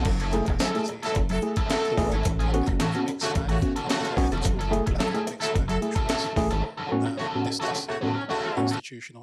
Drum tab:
CC |x---------------|----------------|----------------|----------------|
HH |-xxxxxxxxxxxxxox|xxxxxxxxxxxxxxox|xxxxxxxxxxxxxxox|----------------|
SD |----o-------ooo-|----o-------ooo-|----o-------ooo-|----------------|
BD |o--o----o--o--o-|o--o----o-o---o-|o--o----o--o--o-|----------------|